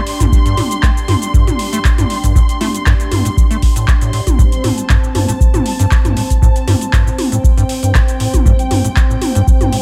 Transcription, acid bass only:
0.20 0.27 G2 loud
0.46 0.55 G2 medium
0.57 0.62 A2 medium
0.83 0.90 A3 loud
1.08 1.16 G2 loud
1.34 1.45 G2 medium
1.47 1.51 A2 medium
1.73 1.79 A3 loud
1.98 2.05 G2 loud
2.24 2.33 G2 medium
2.35 2.40 A2 medium
2.61 2.68 A3 loud
2.86 2.94 G2 loud
3.12 3.23 G2 medium
3.25 3.29 A2 medium
3.51 3.57 A3 loud
3.76 3.86 A2 medium
4.01 4.11 A2 medium
4.13 4.21 A2 medium
4.39 4.43 A2 medium
4.64 4.72 A2 medium
4.89 4.97 G2 loud
5.15 5.26 G2 medium
5.29 5.33 A2 medium
5.54 5.60 A2 medium
5.79 5.86 G2 loud
6.05 6.15 G2 medium
6.17 6.21 A2 medium
6.42 6.50 A2 medium
6.68 6.75 G2 loud
6.93 7.04 G2 medium
7.06 7.10 A2 medium
7.32 7.38 A2 medium
7.57 7.64 G2 loud
7.83 7.93 G2 medium
7.95 7.99 A2 medium
8.20 8.28 A2 medium
8.46 8.53 G2 loud
8.71 8.82 G2 medium
8.85 8.88 A2 medium
9.10 9.16 A2 medium
9.35 9.42 G2 loud
9.61 9.70 G2 medium
9.73 9.77 A2 medium

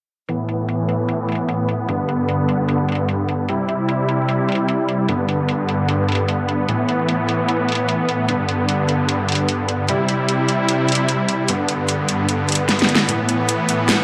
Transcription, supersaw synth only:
0.29 1.87 A2 medium
0.29 1.87 E3 medium
0.29 3.45 B3 medium
1.89 3.47 G2 medium
1.89 3.47 D3 medium
3.49 5.07 C3 medium
3.49 5.07 G3 medium
3.49 5.07 E4 medium
5.09 6.67 G2 medium
5.09 6.67 D3 medium
5.09 9.85 B3 medium
6.69 8.27 A2 medium
6.69 8.27 E3 medium
8.29 9.87 G2 medium
8.29 9.87 D3 medium
9.89 11.47 C3 medium
9.89 11.47 G3 medium
9.89 11.47 E4 medium
11.49 13.07 G2 medium
11.49 13.07 D3 medium
11.49 14.04 B3 medium
13.09 14.04 A2 medium
13.09 14.04 E3 medium

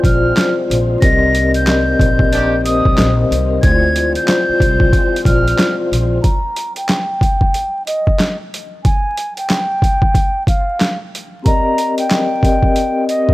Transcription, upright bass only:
0.04 0.30 A#1 medium
0.70 0.96 A#1 medium
1.02 1.96 C2 loud
2.00 2.81 A#1 medium
2.86 2.95 C2 medium
2.98 3.24 A#1 loud
3.31 3.57 C2 medium
3.63 4.15 D2 loud
4.49 muted upright bass stroke medium
4.61 4.87 C2 loud
5.26 5.52 A#1 medium
5.92 6.18 A#1 medium

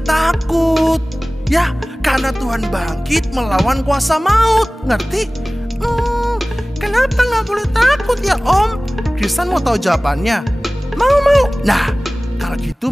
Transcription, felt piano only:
0.00 0.06 A#3 medium
0.00 0.59 D#4 loud
0.06 0.57 A#3 medium
0.59 1.10 D#4 loud
1.12 1.29 C4 medium
1.65 2.16 C4 medium
2.18 2.69 A#3 medium
2.71 3.22 C4 medium
3.23 3.75 A#3 medium
3.76 4.28 C4 medium
4.29 4.81 A#3 medium
4.82 5.34 C4 medium
5.35 5.87 A#3 medium
5.88 6.39 C4 medium
6.41 6.57 A#3 medium
6.76 6.92 D#4 medium
6.94 7.05 A#3 medium
7.12 7.63 A#3 medium
7.65 8.16 C4 medium
8.17 8.69 A#3 medium
8.70 9.22 C4 medium
9.23 9.75 A#3 medium
9.76 10.28 C4 medium
10.29 10.81 A#3 medium
10.82 11.34 C4 medium
11.35 11.87 A#3 medium
11.88 12.39 C4 medium
12.41 12.58 C4 medium

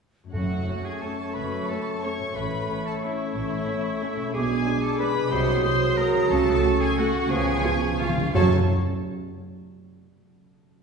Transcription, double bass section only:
0.34 0.62 F#1 soft
1.36 1.64 F#1 soft
2.36 2.63 A1 medium
3.35 3.62 A1 medium
4.34 4.61 B1 medium
5.32 5.59 C2 medium
6.30 6.57 C#2 medium
7.31 7.58 C#2 medium
8.34 8.53 F#1 medium

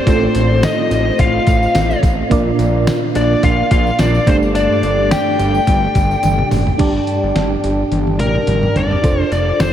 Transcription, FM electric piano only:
0.06 0.87 A2 medium
0.06 2.26 A3 medium
0.06 2.27 C4 medium
0.06 2.27 F4 medium
0.06 2.27 A4 medium
0.06 2.28 C5 medium
2.30 3.11 A#2 medium
2.30 4.23 A#3 medium
2.30 4.23 D4 medium
2.30 4.23 F4 medium
2.30 4.24 A#4 medium
2.30 4.24 D5 medium
4.26 5.07 G2 medium
4.26 6.47 A3 medium
4.26 6.47 D4 medium
4.26 6.48 G4 medium
4.26 6.48 A4 medium
4.26 6.48 D5 medium
6.78 7.59 G2 medium
6.78 8.99 D4 medium
6.78 9.00 G4 medium
6.78 9.00 D5 medium
6.78 9.00 A5 medium
9.02 9.72 D4 medium
9.02 9.72 F4 medium
9.02 9.72 A4 medium
9.02 9.72 C5 medium

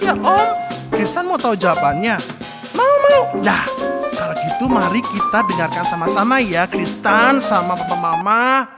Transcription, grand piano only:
0.02 0.22 G#3 medium
0.02 0.23 C4 medium
0.02 0.23 D4 medium
0.02 0.23 G4 medium
0.27 0.37 C#5 medium
0.39 0.69 F5 loud
0.92 1.03 A3 medium
0.92 1.03 D4 medium
0.92 1.04 D#4 medium
0.92 1.04 A4 loud
1.62 1.73 C5 medium
1.76 2.07 F5 loud
2.99 3.10 D5 medium
3.12 3.43 F5 medium
3.33 3.43 G#3 medium
3.33 3.43 C4 medium
3.33 3.44 D4 medium
3.33 3.44 G4 medium
3.67 3.78 C5 medium
3.79 3.99 G3 medium
3.79 3.99 C4 soft
3.79 3.99 C#4 soft
3.79 4.00 F4 medium
3.79 4.01 C#5 medium
4.03 4.13 D5 medium
4.17 4.36 D#5 medium
4.36 4.47 F5 medium
4.51 4.70 G5 medium
4.70 4.80 G3 medium
4.70 4.81 C4 medium
4.70 4.81 C#4 medium
4.70 4.81 F4 medium
4.70 4.81 A#5 medium
4.83 5.03 C6 medium
5.04 5.15 C#6 medium
5.20 5.39 D6 loud
5.39 5.50 C6 medium
5.53 5.72 A#5 medium
5.72 5.83 A5 medium
5.85 6.06 G#5 medium
6.05 6.16 G#3 medium
6.05 6.16 C4 medium
6.05 6.17 D4 medium
6.05 6.17 G4 medium
6.05 6.14 C5 medium
6.72 6.84 G#3 medium
6.72 6.85 C4 medium
6.72 6.85 D#4 medium
6.72 6.85 G4 medium
7.07 7.52 G#3 medium
7.07 7.52 C4 medium
7.07 7.53 D4 medium
7.07 7.53 A#4 medium
7.07 7.20 D#5 medium
7.22 7.43 D5 medium
7.44 7.55 D#5 medium
7.59 7.78 F5 medium
7.79 7.90 F#5 medium
7.91 8.12 G5 medium
8.13 8.21 G#5 medium

